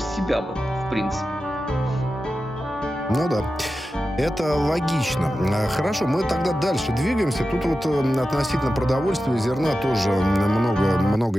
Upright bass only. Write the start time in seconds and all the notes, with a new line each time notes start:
Already playing: A1
0.55 C2
1.12 G2
1.68 C2
2.25 C2
2.82 D2
3.38 D2
3.95 G1
4.52 D2
5.09 C2
5.67 G2
6.23 D2
6.79 D2
7.35 G1
7.92 D2
8.22 A#1
8.36 C2
8.50 C2
9.08 G2
9.63 G1
10.20 D2
10.76 C2